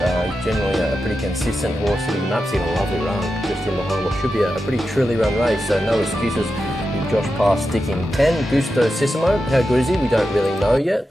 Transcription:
Already playing: fingered electric bass B1, distorted electric guitar B2 F#3 B3, tonewheel organ B3 F#4 B4
0.06 lead electric guitar B4 G5, kick, closed hi-hat
0.30 lead electric guitar C#5 E5
0.50 fingered electric bass D2, distorted electric guitar D3 A3 D4, tonewheel organ E4 F#4 C5, lead electric guitar C5, kick, closed hi-hat
0.55 lead electric guitar G5
0.73 fingered electric bass C2, distorted electric guitar C3 G3 C4, tonewheel organ C4 G4 C5, snare, closed hi-hat
1.19 tonewheel organ C4 G4 C5, closed hi-hat
1.40 fingered electric bass D2, distorted electric guitar D3 A3 D4, tonewheel organ E4 F#4 C5, kick, closed hi-hat
1.86 fingered electric bass C3, tonewheel organ C4 G4 C5, distorted electric guitar C4 G4 C5, lead electric guitar F#5 A5, kick, closed hi-hat
2.08 lead electric guitar C5 F#5, snare, closed hi-hat
2.34 lead electric guitar B4 D5
2.54 fingered electric bass D2, distorted electric guitar D3 A3 D4, tonewheel organ C4 E4 F#4, lead electric guitar F#5 A5, kick, closed hi-hat
2.66 snare
2.76 fingered electric bass A1, distorted electric guitar A2 E3 A3, tonewheel organ B3 C#4 G4, lead electric guitar C#5, kick, closed hi-hat
2.80 lead electric guitar F#5
3.00 lead electric guitar A4 C#5
3.22 tonewheel organ B3 C#4 G4, lead electric guitar F#5 A5, closed hi-hat
3.43 fingered electric bass G1, distorted electric guitar G2 D3 G3, tonewheel organ G3 D4 G4, lead electric guitar D5 F#5, snare, closed hi-hat
3.68 lead electric guitar A4 C#5
3.89 tonewheel organ G3 D4 G4, lead electric guitar G4 D5, closed hi-hat
4.11 kick, closed hi-hat
4.57 closed hi-hat
4.79 snare, closed hi-hat
5.23 fingered electric bass E2, distorted electric guitar E3 B3 E4, tonewheel organ B3 C#4 G4, lead electric guitar G5 C6, kick, closed hi-hat
5.45 fingered electric bass G1, distorted electric guitar G2 D3 G3, tonewheel organ G3 D4 G4, lead electric guitar A5, snare
5.50 lead electric guitar D5
5.68 lead electric guitar E5 G5, snare
5.90 tonewheel organ G3 D4 G4, lead electric guitar C#5 E5, snare
6.01 snare
6.12 fingered electric bass E1, distorted electric guitar E2 B2 E3, tonewheel organ G#3 D4 F#4, lead electric guitar B4 D5, high tom
6.35 lead electric guitar G#4 C5, high tom
6.58 tonewheel organ G#3 D4 G#4, lead electric guitar D4 G4, high tom
6.68 mid tom
6.78 fingered electric bass G1, distorted electric guitar G2 D3 G3, tonewheel organ G3 D4 G4, lead electric guitar G3 E4, mid tom
7.02 lead electric guitar B3 D4, mid tom
7.24 lead electric guitar B3 D4, mid tom
7.36 mid tom
7.45 fingered electric bass D2, distorted electric guitar D3 A3 D4, tonewheel organ D4 F#4 G#4, mid tom
7.69 floor tom
7.92 fingered electric bass E1, distorted electric guitar E2 B2 E3, floor tom
8.03 floor tom
8.12 fingered electric bass A1, distorted electric guitar A2 E3 A3 C#4 E4, tonewheel organ B3 C#4 G4, kick, crash
8.60 tonewheel organ B3 C#4 F#4
8.71 fingered electric bass A2
8.81 lead electric guitar C5, snare, open hi-hat
9.27 fingered electric bass G1, tonewheel organ B3 C#4 G4, lead electric guitar A4, kick
9.48 fingered electric bass C#2, open hi-hat
9.93 distorted electric guitar A2 E3 A3 C#4 E4, kick
10.05 fingered electric bass A1
10.14 distorted electric guitar A2 E3 A3 C#4 E4, lead electric guitar G4, snare, open hi-hat
10.61 fingered electric bass A1, lead electric guitar A4, kick

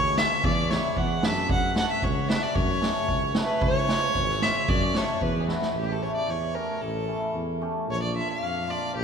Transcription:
Already playing: tuba D2, hammered dulcimer G#3, violin C#5
0.16 hammered dulcimer G#3 C#4 F4, violin E5, snare
0.44 tuba E2, violin D5, kick
0.68 hammered dulcimer G#3 B3 E4, violin C#5, snare
0.96 tuba E2, violin F#5, kick
1.21 tuba F#2, hammered dulcimer G#3 B3 D4, violin E5, snare
1.49 tuba F#2, violin F#5, kick
1.75 hammered dulcimer A3 C#4 F#4, violin F#5, snare
1.91 violin E5
2.02 tuba C#2, violin C#5, kick
2.28 hammered dulcimer A3 C#4 F#4, violin E5, snare
2.43 violin D5
2.55 tuba F#2, violin C#5, kick
2.81 hammered dulcimer A3 C#4 G#4, snare
3.08 tuba C#2, kick
3.34 hammered dulcimer A3 C#4 E4, snare
3.45 violin B4
3.61 tuba C#2, violin C#5, kick
3.88 hammered dulcimer G#3 C#4 F4, snare
4.15 tuba G#1, kick
4.29 snare
4.41 hammered dulcimer G#3 C#4 F4, violin E5, snare
4.68 tuba F#2, violin D5, kick
4.93 hammered dulcimer A3 C#4 F#4, violin C#5, snare
5.21 tuba E2, violin B4, kick
5.40 violin G#4
5.47 hammered dulcimer G#3 B3 E4, violin F#4, snare
5.62 snare
5.75 tuba A1, violin G4
5.92 violin A4
6.02 hammered dulcimer A3 C#4 E4, violin C#5
6.16 violin D5
6.28 tuba E2, violin C#5
6.54 hammered dulcimer A3 C#4 G4, violin A#4
6.81 tuba A1, violin A4
7.07 hammered dulcimer A3 C#4 E4
7.35 tuba E2
7.61 hammered dulcimer A3 C#4 G4
7.88 tuba A#1, violin C#5
8.02 violin D5
8.15 hammered dulcimer A#3 D4 F4, violin E5
8.28 violin F5
8.41 tuba F2
8.68 hammered dulcimer A#3 D4 F4, violin D5
8.95 tuba A#1, violin G4

